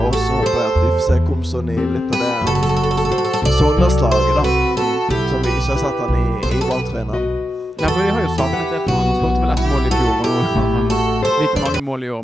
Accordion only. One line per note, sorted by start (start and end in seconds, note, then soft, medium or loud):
0.11 0.41 F#4 medium
0.43 1.06 A4 medium
2.12 2.42 G4 medium
2.45 3.40 F#4 medium
3.45 4.06 A4 medium
4.10 4.40 A4 medium
4.42 4.73 F#4 medium
4.78 5.08 F#4 medium
5.11 5.41 E4 medium
5.45 6.39 G4 medium
6.43 6.51 A4 medium
6.52 6.60 G4 medium
6.62 6.70 F#4 soft
6.73 6.80 G4 medium
7.79 7.85 G4 soft
7.85 8.33 F#4 medium
8.37 8.85 E4 medium
8.88 9.52 B3 medium
9.55 9.87 E4 medium
9.90 10.21 F#4 medium
10.24 10.86 E4 medium
10.91 11.21 F#4 medium
11.23 11.52 A4 medium
11.53 11.62 B4 medium
11.64 11.72 A4 medium
11.75 11.80 G4 medium